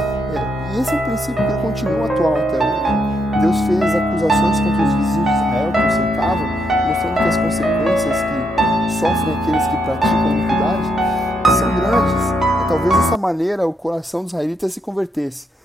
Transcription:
0.00 1.35 C2 medium
0.00 0.37 D#5 medium
0.36 1.97 C3 soft
0.36 0.88 G#5 medium
0.87 1.38 E5 medium
1.37 2.83 C2 medium
1.37 1.87 D#5 medium
1.86 2.87 D#3 soft
1.86 2.12 C#5 medium
2.10 2.36 C5 medium
2.35 2.61 D#5 medium
2.61 2.86 A5 medium
2.85 4.29 C#2 medium
2.85 3.34 G#5 medium
3.33 4.91 G#2 soft
3.33 3.83 F#5 medium
3.81 4.31 E5 medium
4.30 5.72 C#2 medium
4.30 4.79 A5 loud
4.79 5.77 C#3 soft
4.79 5.29 G#5 medium
5.26 5.75 F#5 medium
5.74 7.14 A1 medium
5.74 6.22 E5 medium
6.22 7.75 E2 soft
6.22 6.71 A5 medium
6.70 7.17 F#5 medium
7.16 8.57 A1 medium
7.16 7.64 E5 medium
7.63 8.60 E3 soft
7.63 7.88 D#5 medium
7.86 8.12 C#5 medium
8.11 8.36 E5 medium
8.58 9.99 A1 medium
8.58 9.06 A5 loud
9.05 10.61 E2 soft
9.05 9.55 G#5 medium
9.53 10.02 F#5 medium
10.02 11.43 A1 medium
10.02 10.50 A5 loud
10.49 11.47 F#3 soft
10.49 10.99 G#5 medium
10.98 11.46 F#5 medium
11.45 12.89 B1 medium
11.45 11.93 D#6 loud
11.93 12.93 F#2 soft
11.93 12.44 C#6 medium
12.42 12.91 B5 medium
12.91 13.15 E2 medium
12.91 13.15 C#6 loud

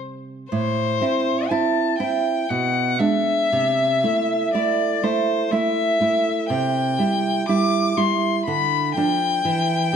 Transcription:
0.00 0.46 C3 soft
0.00 0.50 G3 soft
0.51 1.00 A2 soft
0.51 1.51 C5 medium
1.01 1.46 C4 soft
1.01 1.46 E4 soft
1.50 1.96 C4 soft
1.50 1.96 E4 soft
1.50 1.98 A5 medium
1.99 2.45 C4 soft
1.99 2.45 E4 soft
1.99 2.50 G5 soft
2.48 2.99 B2 soft
2.48 3.00 F#5 medium
2.99 3.48 G#3 soft
2.99 3.48 D4 soft
2.99 4.53 E5 medium
3.52 4.03 C3 soft
4.04 4.50 A3 soft
4.04 4.51 E4 soft
4.53 4.99 A3 soft
4.53 5.00 E4 soft
4.53 5.05 D5 medium
5.03 5.48 A3 soft
5.03 5.48 E4 soft
5.03 5.52 C5 soft
5.51 5.97 A3 soft
5.51 5.97 E4 soft
5.51 6.49 E5 medium
6.01 6.46 A3 soft
6.01 6.46 E4 soft
6.50 6.97 C3 soft
6.50 7.45 G5 medium
6.99 7.43 G3 soft
6.99 7.44 E4 soft
7.48 7.94 G3 soft
7.48 7.94 E4 soft
7.48 7.99 D6 medium
7.97 8.42 G3 soft
7.97 8.43 E4 soft
7.97 8.45 C6 medium
8.46 8.94 D3 medium
8.46 8.94 B5 medium
8.96 9.41 F3 soft
8.96 9.41 D4 soft
8.96 9.96 G5 medium
9.45 9.91 E3 medium
9.93 9.96 G3 soft

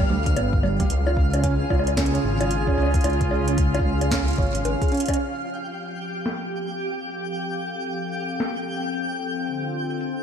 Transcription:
0.00 0.90 G3 medium
0.00 0.90 D4 medium
0.00 5.20 F4 medium
0.00 0.90 A4 medium
0.00 0.90 B4 medium
0.00 5.20 F5 medium
0.00 0.90 G5 medium
0.10 0.38 D2 loud
0.10 0.17 G3 medium
0.26 kick medium
0.26 closed hi-hat soft
0.36 0.84 G1 medium
0.36 0.49 B3 medium
0.36 closed hi-hat medium
0.36 high bongo medium
0.53 kick loud
0.63 0.78 G3 medium
0.63 high bongo medium
0.80 0.85 G3 loud
0.80 kick loud
0.80 closed hi-hat soft
0.90 1.65 C#2 medium
0.90 5.19 C#3 medium
0.90 closed hi-hat medium
1.07 5.19 C#4 medium
1.07 1.14 F4 medium
1.07 6.80 F4 medium
1.07 high bongo medium
1.17 kick loud
1.33 1.42 C#4 medium
1.33 closed hi-hat medium
1.33 high bongo medium
1.33 high bongo soft
1.35 high bongo soft
1.40 1.51 C#4 loud
1.40 5.19 G#5 medium
1.40 kick loud
1.40 closed hi-hat medium
1.40 high bongo soft
1.50 5.19 G#4 medium
1.70 2.18 C#2 medium
1.70 1.83 F4 medium
1.70 kick loud
1.70 high bongo medium
1.79 high bongo medium
1.87 closed hi-hat soft
1.87 high bongo medium
1.97 2.12 C#4 medium
1.97 kick medium
1.97 snare loud
1.97 closed hi-hat medium
1.97 high bongo medium
2.06 closed hi-hat soft
2.14 2.18 C#4 loud
2.14 closed hi-hat soft
2.24 2.72 G#1 loud
2.41 2.48 F4 medium
2.41 closed hi-hat medium
2.41 high bongo medium
2.51 closed hi-hat medium
2.67 2.76 C#4 medium
2.67 kick loud
2.67 high bongo soft
2.74 high bongo soft
2.77 2.97 C#2 medium
2.77 2.85 C#4 loud
2.77 high bongo soft
2.83 high bongo soft
2.86 high bongo soft
2.94 kick loud
2.94 closed hi-hat soft
3.01 closed hi-hat soft
3.04 3.79 C#2 medium
3.04 3.17 F4 medium
3.04 closed hi-hat medium
3.04 high bongo medium
3.10 closed hi-hat soft
3.13 closed hi-hat soft
3.21 kick loud
3.21 closed hi-hat soft
3.31 3.46 C#4 medium
3.31 high bongo medium
3.48 3.52 C#4 loud
3.48 closed hi-hat medium
3.58 kick loud
3.58 closed hi-hat medium
3.75 3.82 F4 medium
3.75 closed hi-hat soft
3.75 high bongo medium
3.80 kick loud
3.85 4.33 C#2 medium
4.01 4.10 C#4 medium
4.01 closed hi-hat medium
4.01 high bongo medium
4.11 4.19 C#4 loud
4.11 kick loud
4.11 snare loud
4.11 closed hi-hat medium
4.28 closed hi-hat soft
4.31 closed hi-hat soft
4.33 closed hi-hat soft
4.36 4.49 G#1 medium
4.36 4.54 C#5 medium
4.36 kick loud
4.36 closed hi-hat soft
4.42 closed hi-hat soft
4.47 closed hi-hat soft
4.51 closed hi-hat soft
4.55 4.61 G#1 loud
4.55 closed hi-hat medium
4.65 4.76 G#1 medium
4.65 4.81 C#4 medium
4.65 closed hi-hat medium
4.65 high bongo medium
4.82 4.89 G#4 medium
4.82 kick loud
4.82 closed hi-hat soft
4.88 closed hi-hat soft
4.92 4.99 C#4 loud
4.92 closed hi-hat soft
4.95 closed hi-hat soft
4.97 closed hi-hat soft
5.00 closed hi-hat medium
5.00 closed hi-hat soft
5.06 5.16 C#4 loud
5.06 kick loud
5.06 closed hi-hat soft
5.08 closed hi-hat medium
5.08 high bongo medium
5.10 closed hi-hat medium
5.10 high bongo medium
5.14 high bongo soft
5.15 high bongo soft
5.17 9.47 F3 medium
5.17 10.23 G4 medium
5.17 10.23 G5 medium
5.17 high bongo soft
5.34 10.23 C4 medium
5.34 10.23 G4 medium
5.34 closed hi-hat soft
5.62 closed hi-hat soft
5.72 10.23 A4 medium
5.72 closed hi-hat medium
5.89 closed hi-hat soft
6.01 10.23 F5 medium
6.16 closed hi-hat soft
6.26 snare loud
6.26 closed hi-hat medium
6.42 closed hi-hat soft
6.69 closed hi-hat soft
6.79 closed hi-hat medium
7.23 closed hi-hat soft
7.33 closed hi-hat medium
7.49 closed hi-hat soft
7.76 closed hi-hat medium
7.86 closed hi-hat medium
8.03 closed hi-hat soft
8.30 closed hi-hat soft
8.37 snare loud
8.37 closed hi-hat soft
8.40 closed hi-hat medium
8.46 closed hi-hat soft
8.49 closed hi-hat soft
8.83 closed hi-hat soft
8.90 closed hi-hat soft
8.94 closed hi-hat medium
8.99 closed hi-hat soft
9.47 10.23 D3 medium
9.47 closed hi-hat medium
9.54 10.23 F4 medium
9.64 closed hi-hat soft
9.91 closed hi-hat soft
10.01 closed hi-hat medium
10.17 closed hi-hat soft

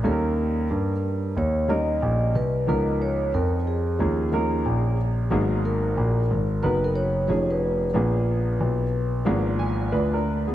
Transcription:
0.03 0.66 D#2 loud
0.03 0.92 G3 medium
0.03 0.92 A#3 medium
0.03 0.92 C#4 medium
0.03 0.92 D#4 medium
0.03 0.13 A4 medium
0.03 1.32 A#4 medium
0.11 0.96 A#4 medium
0.71 1.33 G2 medium
1.37 1.99 D#2 medium
1.37 1.71 C#5 medium
1.68 2.32 G3 medium
1.68 2.32 A#3 medium
1.68 2.32 C#4 medium
1.68 2.33 D#4 medium
1.68 2.33 A#4 medium
1.68 2.37 D#5 medium
2.02 2.33 A#1 medium
2.35 2.66 C2 medium
2.35 2.66 B4 medium
2.67 3.30 C#2 medium
2.67 3.56 F3 medium
2.67 3.56 B3 medium
2.67 3.56 C#4 medium
2.67 3.56 D#4 medium
2.67 3.56 A#4 medium
2.67 3.02 A#4 medium
3.02 3.32 C#5 medium
3.34 3.96 F2 medium
3.34 3.49 A#4 medium
3.67 4.95 G#4 medium
3.99 4.62 D#2 medium
3.99 4.28 F3 medium
3.99 4.28 A#3 medium
3.99 4.28 C#4 medium
3.99 4.28 D#4 medium
3.99 4.28 G#4 medium
4.32 4.96 F3 medium
4.32 4.96 A#3 medium
4.32 4.96 C#4 medium
4.32 4.97 D#4 medium
4.32 4.97 A#4 medium
4.66 5.28 A#1 medium
5.30 5.94 G#1 loud
5.30 6.19 F#3 medium
5.30 6.19 A#3 medium
5.30 6.19 B3 medium
5.30 6.20 D#4 medium
5.30 6.20 G#4 medium
5.65 6.67 A#4 medium
5.97 6.29 A#1 medium
6.31 6.62 G#1 medium
6.62 7.26 F#1 medium
6.62 7.28 F#3 medium
6.62 7.29 B3 medium
6.62 7.28 D#4 medium
6.62 7.29 A#4 medium
6.62 6.85 B4 medium
6.62 7.29 B4 medium
6.84 6.95 A#4 medium
6.96 7.52 C#5 loud
7.28 7.92 F1 medium
7.28 7.85 F3 medium
7.28 7.86 A3 medium
7.28 7.86 C#4 medium
7.28 7.86 D#4 medium
7.28 7.86 G#4 medium
7.50 9.11 B4 medium
7.94 8.58 A#1 medium
7.94 8.82 F3 medium
7.94 8.83 A#3 medium
7.94 8.83 B3 medium
7.94 8.83 D4 medium
7.94 8.83 G#4 medium
8.61 9.23 B1 medium
9.25 9.89 G#1 loud
9.25 10.14 F3 medium
9.25 9.92 A#3 medium
9.25 9.92 B3 medium
9.25 9.92 D4 medium
9.25 9.93 G#4 medium
9.59 9.90 G#5 medium
9.92 10.54 D2 medium
9.92 10.13 F4 soft
9.92 10.54 B4 medium
9.92 10.13 D5 medium
10.13 10.45 D4 medium
10.13 10.45 A#4 medium
10.47 10.54 B3 medium
10.47 10.54 G#4 medium

